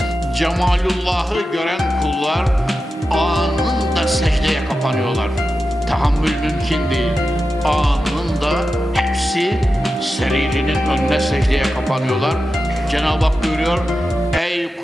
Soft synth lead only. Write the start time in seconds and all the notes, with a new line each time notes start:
2.46 F5
3.13 D#5
3.36 D5
3.58 C5
4.25 D#5
6.05 F5
6.72 D#5
6.94 D5
7.17 C5
7.84 A#4
8.28 D5
8.51 C5
8.73 A#4
9.63 F5
10.30 D#5
10.52 D5
10.75 C5
11.42 D#5
13.21 F5
13.88 D#5
14.11 D5
14.33 C5